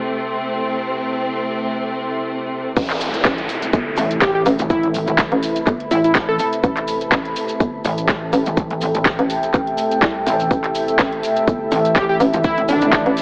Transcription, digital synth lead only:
4.22 4.30 G4 medium
4.35 4.42 G4 medium
4.70 4.88 E4 loud
5.91 6.00 E4 medium
6.04 6.11 E4 medium
6.29 6.36 A4 medium
6.40 6.48 A4 medium
11.96 12.04 G4 medium
12.09 12.16 G4 medium
12.44 12.62 E4 loud
12.69 13.17 D4 loud

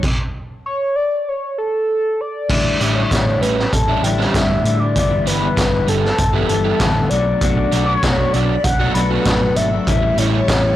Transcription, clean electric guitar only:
2.49 3.10 A2 medium
2.49 2.79 D3 medium
2.49 2.81 G3 medium
2.49 2.82 D4 medium
2.49 2.82 E4 medium
2.80 3.11 D3 medium
2.80 2.98 G3 medium
2.80 2.97 D4 medium
2.80 2.95 E4 medium
2.96 3.12 G3 medium
2.96 3.13 D4 medium
2.96 3.14 E4 medium
3.11 3.58 A2 medium
3.11 3.42 D3 medium
3.11 3.28 G3 medium
3.11 3.28 D4 medium
3.11 3.26 E4 medium
3.27 3.43 G3 soft
3.27 3.44 D4 medium
3.27 3.43 E4 medium
3.43 muted clean electric guitar stroke soft
3.89 4.04 G3 medium
3.89 4.05 D4 medium
3.89 4.05 E4 medium
4.04 4.34 D3 medium
4.04 4.34 G3 medium
4.04 4.36 D4 medium
4.04 4.35 E4 medium
4.34 4.81 A2 medium
4.34 4.64 D3 medium
4.34 4.50 G3 medium
4.34 4.50 D4 loud
4.34 4.48 E4 medium
4.49 4.65 G3 medium
4.49 4.66 D4 medium
4.49 4.66 E4 medium
4.65 4.94 D3 medium
4.65 4.81 G3 medium
4.65 4.81 D4 medium
4.65 4.79 E4 medium
4.80 4.95 G3 soft
4.80 4.98 D4 medium
4.80 4.94 E4 medium
4.96 5.57 G2 medium
4.96 5.57 D3 medium
4.96 5.27 E3 loud
4.96 5.27 G3 medium
4.96 5.29 B3 medium
4.96 5.29 E4 loud
5.28 5.43 E3 medium
5.28 5.43 G3 medium
5.28 5.43 B3 medium
5.28 5.41 E4 medium
5.42 5.58 E3 medium
5.42 5.58 G3 medium
5.42 5.60 B3 medium
5.42 5.59 E4 medium
5.58 6.04 G2 loud
5.58 6.04 D3 loud
5.58 5.76 E3 medium
5.58 5.75 G3 loud
5.58 5.75 B3 medium
5.58 5.73 E4 medium
5.74 5.88 E3 medium
5.74 5.89 G3 medium
5.74 5.90 B3 medium
5.74 5.89 E4 medium
5.90 muted clean electric guitar stroke medium
6.36 6.49 E3 medium
6.36 6.49 G3 medium
6.36 6.50 B3 medium
6.36 6.51 E4 medium
6.50 6.80 E3 medium
6.50 6.80 G3 medium
6.50 6.81 B3 medium
6.50 6.81 E4 medium
6.80 7.09 G2 medium
6.80 7.10 D3 loud
6.80 6.97 E3 medium
6.80 6.97 G3 medium
6.80 6.96 B3 loud
6.80 6.95 E4 loud
6.96 7.11 E3 medium
6.96 7.10 G3 medium
6.96 7.10 B3 medium
6.96 7.10 E4 medium
7.12 7.41 B2 medium
7.12 7.41 F#3 loud
7.12 7.29 A3 medium
7.12 7.27 D4 loud
7.12 7.26 F#4 loud
7.27 7.43 A3 medium
7.27 7.43 D4 medium
7.27 7.43 F#4 medium
7.42 8.02 B2 medium
7.42 7.72 F#3 medium
7.42 7.73 A3 medium
7.42 7.73 D4 loud
7.42 7.74 F#4 loud
7.73 8.03 F#3 medium
7.73 7.90 A3 medium
7.73 7.88 D4 medium
7.73 7.87 F#4 medium
7.88 8.04 A3 medium
7.88 8.03 D4 medium
7.88 8.04 F#4 medium
8.03 8.49 B2 medium
8.03 8.34 F#3 medium
8.03 8.20 A3 medium
8.03 8.19 D4 loud
8.03 8.18 F#4 loud
8.19 8.35 A3 medium
8.19 8.34 D4 medium
8.19 8.34 F#4 medium
8.35 muted clean electric guitar stroke soft
8.80 8.95 A3 soft
8.80 8.95 D4 medium
8.80 8.96 F#4 medium
8.95 9.26 F#3 medium
8.95 9.26 A3 medium
8.95 9.27 D4 medium
8.95 9.27 F#4 medium
9.26 9.72 B2 medium
9.26 9.56 F#3 medium
9.26 9.43 A3 medium
9.26 9.42 D4 loud
9.26 9.40 F#4 medium
9.42 9.57 A3 medium
9.42 9.57 D4 medium
9.42 9.58 F#4 medium
9.57 9.86 F#3 medium
9.57 9.73 A3 medium
9.57 9.72 D4 medium
9.57 9.71 F#4 medium
9.72 9.87 A3 medium
9.72 9.86 D4 medium
9.72 9.86 F#4 medium
9.88 10.48 A2 loud
9.88 10.17 E3 medium
9.88 10.18 G3 loud
9.88 10.18 C#4 medium
9.88 10.19 E4 loud
10.18 10.48 E3 medium
10.18 10.34 G3 medium
10.18 10.33 C#4 medium
10.18 10.32 E4 medium
10.33 10.49 G3 medium
10.33 10.49 C#4 medium
10.33 10.50 E4 medium
10.49 10.76 A2 medium
10.49 10.76 E3 medium
10.49 10.65 G3 medium
10.49 10.65 C#4 loud
10.49 10.64 E4 medium
10.65 10.76 G3 medium
10.65 10.76 C#4 medium
10.65 10.76 E4 medium

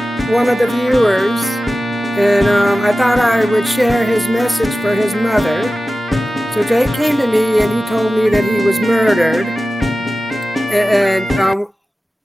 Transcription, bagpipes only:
0.00 11.53 A#2 medium
0.00 0.69 A#3 medium
0.00 0.19 D#4 medium
0.19 0.64 D4 medium
0.64 0.68 F4 medium
0.69 0.88 A#3 medium
0.88 0.93 C4 medium
0.93 1.43 A#3 medium
1.43 1.63 C4 medium
1.63 1.68 F4 loud
1.68 2.41 D4 loud
2.41 2.63 A#3 loud
2.63 2.75 D4 loud
2.63 2.66 F4 loud
2.74 2.91 D4 medium
2.74 2.78 F4 medium
2.91 3.16 F4 medium
3.16 3.28 D#4 loud
3.28 3.33 F4 medium
3.33 3.44 D#4 medium
3.44 3.49 D4 medium
3.49 3.66 D#4 medium
3.66 3.83 D4 medium
3.83 3.91 G4 medium
3.91 4.40 F4 loud
4.40 4.64 D#4 medium
4.64 5.13 D4 loud
5.13 5.39 C4 medium
5.39 5.64 A#3 loud
5.64 5.72 D4 loud
5.72 5.76 F4 medium
5.76 5.88 D4 medium
5.88 6.09 F4 medium
6.09 6.62 D#4 loud
6.09 6.13 G4 loud
6.62 6.87 D4 medium
6.87 6.94 A#3 medium
6.94 7.01 C4 medium
7.01 8.26 A#3 medium
8.26 8.33 D5 medium
8.33 8.83 C5 loud
8.83 9.04 A#4 medium
9.04 9.38 A#4 medium
9.04 9.07 C5 medium
9.38 9.44 D5 medium
9.38 9.41 F5 medium
9.44 9.56 C5 loud
9.56 9.81 D5 medium
9.81 10.30 A#4 loud
10.30 10.55 C5 medium
10.55 11.02 D5 loud
11.02 11.30 F5 loud
11.02 11.05 G5 loud
11.30 11.37 C5 loud
11.37 11.44 D5 medium
11.44 11.53 C5 loud

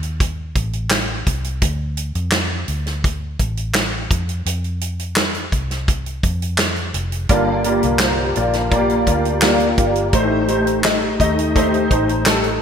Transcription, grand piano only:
7.29 8.32 G2 medium
7.29 8.32 D3 medium
7.29 7.56 A#3 medium
7.29 7.56 F4 medium
7.29 7.56 G4 medium
7.29 7.56 D5 loud
7.65 7.91 A#3 medium
7.65 7.92 F4 medium
7.65 7.92 G4 medium
7.65 7.92 D5 medium
8.01 8.27 A#3 medium
8.01 8.27 F4 medium
8.01 8.27 G4 medium
8.01 8.27 C5 medium
8.36 8.62 A#3 medium
8.36 8.63 F4 medium
8.36 8.63 G4 medium
8.36 8.63 D5 medium
8.71 8.97 A#3 loud
8.71 8.98 F4 medium
8.71 8.98 G4 medium
8.71 8.98 D5 medium
9.06 9.33 A#3 medium
9.06 9.33 F4 medium
9.06 9.33 G4 medium
9.06 9.33 D5 medium
9.41 9.68 A#3 medium
9.41 9.68 F4 medium
9.41 9.69 G4 medium
9.41 9.69 D5 medium
9.77 10.04 A#3 medium
9.77 10.04 F4 medium
9.77 10.04 G4 medium
9.77 10.04 D5 medium
10.13 11.16 A2 medium
10.13 10.40 A3 medium
10.13 10.40 D#4 medium
10.13 10.40 G4 medium
10.13 10.40 C5 loud
10.48 10.75 A3 medium
10.48 10.75 D#4 medium
10.48 10.75 G4 medium
10.48 10.75 C5 medium
10.84 11.10 A3 medium
10.84 11.11 D#4 medium
10.84 11.11 G4 medium
10.84 11.11 D#5 medium
11.20 11.46 A3 medium
11.20 11.46 D#4 medium
11.20 11.46 G4 medium
11.20 11.46 D#5 medium
11.55 11.82 A3 medium
11.55 11.82 D#4 medium
11.55 11.82 G4 medium
11.55 11.82 C5 medium
11.90 12.17 A3 medium
11.90 12.17 D#4 medium
11.90 12.17 G4 medium
11.90 12.17 C5 medium
12.26 12.52 A3 medium
12.26 12.52 D#4 medium
12.26 12.52 G4 medium
12.26 12.52 A4 medium

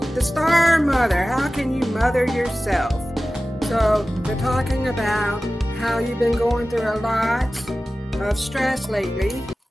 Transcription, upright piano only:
0.00 0.17 F3 medium
0.00 0.18 G3 soft
0.00 0.18 D4 medium
0.00 0.23 C5 medium
0.22 0.49 D5 medium
0.48 0.64 F3 soft
0.48 0.64 G3 soft
0.48 0.65 D4 medium
0.48 0.95 D#5 loud
0.94 0.99 G5 loud
1.11 2.87 E3 medium
1.11 2.87 A#3 medium
1.11 2.88 D4 medium
1.11 1.37 A#5 loud
2.03 2.27 A#5 loud
2.29 2.47 G5 loud
2.47 2.72 E5 loud
2.73 2.76 E5 medium
2.73 3.22 F5 loud
3.21 4.31 D#5 medium
3.63 4.23 G3 medium
3.63 4.23 A3 soft
3.63 4.23 D#4 medium
4.71 5.39 G2 medium
4.98 5.07 A#3 medium
4.98 5.07 D4 medium
4.98 5.07 G4 medium
4.98 5.07 D5 medium
5.43 5.52 A#3 medium
5.43 5.52 D4 medium
5.43 5.52 G4 medium
5.43 5.52 A4 medium
5.87 5.97 A#3 medium
5.87 5.97 D4 medium
5.87 5.97 G4 medium
5.87 5.97 D5 medium
6.32 6.42 A#3 medium
6.32 6.42 D4 medium
6.32 6.42 G4 medium
6.32 6.42 D5 medium
6.51 7.19 D#3 medium
6.78 6.87 A#3 medium
6.78 6.87 D#4 medium
6.78 6.87 G4 medium
6.78 6.87 D#5 medium
7.22 7.32 A#3 medium
7.22 7.32 D#4 medium
7.22 7.32 G4 medium
7.22 7.32 D#5 medium
7.68 7.77 A#3 medium
7.68 7.78 D#4 medium
7.68 7.78 G4 medium
7.68 7.78 D#5 medium
8.13 8.23 A#3 medium
8.13 8.23 D#4 medium
8.13 8.23 G4 medium
8.13 8.23 C5 medium
8.32 9.00 D3 medium
8.58 8.68 A#3 medium
8.58 8.68 D4 medium
8.58 8.68 F4 medium
8.58 8.68 D5 medium
9.04 9.13 A#3 medium
9.04 9.13 D4 medium
9.04 9.13 F4 medium
9.04 9.13 A4 medium
9.22 9.53 C3 medium
9.49 9.53 A#3 medium
9.49 9.53 E4 medium
9.49 9.53 G4 medium
9.49 9.53 C5 medium

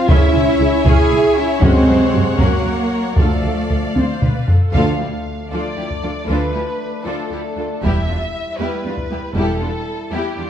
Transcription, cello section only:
0.09 0.86 E4 medium
0.86 1.36 G#4 medium
1.37 1.63 E4 medium
1.62 2.40 C4 medium
2.40 3.18 A#3 medium
3.18 3.96 A3 medium
4.74 4.99 D2 medium
5.00 5.08 D2 soft
5.52 5.60 D2 soft
5.77 5.85 D2 soft
6.03 6.11 D2 soft
6.29 6.37 D2 soft
6.54 6.62 D2 soft
7.05 7.13 D2 soft
7.31 7.39 D2 soft
7.57 7.65 D2 soft
7.83 7.91 E2 soft
8.08 8.16 E2 soft
8.60 8.68 E2 soft
8.85 8.93 E2 soft
9.11 9.19 E2 soft
9.36 9.44 E2 soft
9.61 9.69 E2 soft
10.11 10.19 E2 soft
10.37 10.45 E2 soft

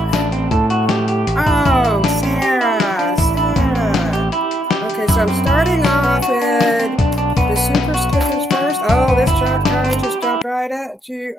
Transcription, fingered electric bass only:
0.00 0.47 A1 medium
0.51 1.24 A2 medium
1.27 1.45 A1 medium
1.46 1.64 A1 medium
1.65 2.38 A1 medium
3.18 3.53 A1 medium
3.56 4.28 A1 medium
5.08 5.43 F#2 medium
5.47 6.19 B1 loud
6.98 7.33 B1 medium
7.36 8.09 B1 medium
8.89 9.06 B1 medium
9.08 9.25 A1 medium
9.27 9.99 G1 medium

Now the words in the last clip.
oh, Sarah, Sarah. Okay, so I'm starting off with the super stickers first. Oh, this card just jumped right at you.